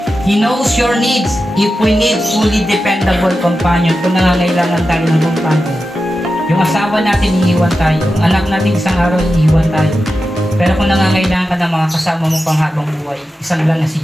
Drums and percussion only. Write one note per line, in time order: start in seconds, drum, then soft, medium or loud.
0.07 kick loud
0.07 snare medium
0.66 kick loud
0.66 snare medium
1.25 kick loud
1.25 snare medium
1.84 kick loud
1.84 snare medium
2.13 snare medium
2.42 kick loud
2.42 snare medium
2.42 closed hi-hat medium
2.72 snare medium
2.72 open hi-hat medium
3.01 kick loud
3.01 snare medium
3.01 closed hi-hat medium
3.30 snare loud
3.30 open hi-hat medium
3.60 kick loud
3.60 snare loud
3.60 closed hi-hat medium
3.89 snare loud
3.89 open hi-hat medium
4.04 snare loud
4.19 kick loud
4.19 snare loud
4.19 closed hi-hat medium
4.34 snare loud
4.48 snare loud
4.48 open hi-hat medium
4.63 snare loud
4.78 kick loud
4.78 snare loud
4.78 closed hi-hat medium
4.78 shaker medium
4.92 snare loud
4.92 shaker medium
5.07 snare loud
5.07 open hi-hat medium
5.07 shaker medium
5.22 snare loud
5.22 shaker medium
5.36 snare loud
5.36 closed hi-hat medium
5.36 shaker medium
5.51 snare loud
5.51 shaker soft
5.66 open hi-hat medium
5.66 shaker soft
5.80 shaker medium
7.13 kick loud
7.13 closed hi-hat medium
7.13 crash loud
7.13 shaker medium
7.27 shaker medium
7.42 open hi-hat medium
7.42 shaker medium
7.57 shaker medium
7.72 kick loud
7.72 snare medium
7.72 clap loud
7.72 closed hi-hat medium
7.72 shaker medium
7.87 shaker medium
8.01 open hi-hat medium
8.01 shaker medium
8.16 shaker medium
8.31 kick loud
8.31 closed hi-hat loud
8.31 shaker medium
8.46 shaker medium
8.60 open hi-hat medium
8.60 shaker medium
8.75 shaker medium
8.89 kick loud
8.89 snare loud
8.89 clap loud
8.89 closed hi-hat medium
8.89 shaker medium
9.04 shaker medium
9.19 open hi-hat medium
9.19 shaker medium
9.33 shaker medium
9.48 kick loud
9.48 closed hi-hat medium
9.48 shaker medium
9.63 shaker medium
9.78 open hi-hat medium
9.78 shaker medium
9.93 shaker medium
10.07 kick loud
10.07 snare medium
10.07 clap loud
10.07 closed hi-hat medium
10.07 shaker medium
10.22 shaker medium
10.37 open hi-hat medium
10.37 shaker soft
10.51 shaker medium
10.66 kick loud
10.66 closed hi-hat medium
10.66 shaker medium
10.81 shaker medium
10.95 open hi-hat medium
10.95 shaker medium
11.10 shaker medium
11.24 kick loud
11.24 snare loud
11.24 clap loud
11.24 closed hi-hat medium
11.24 shaker medium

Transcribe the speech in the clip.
He knows your needs if we need fully dependable companion. Kung nangangailangan tayo ng companion. Yung asawa natin, iiwan tayo. Ang anak natin, isang araw, iiwan tayo. Pero kung nangangailangan ka ng mga kasama mo pang habang buhay, isang lang na si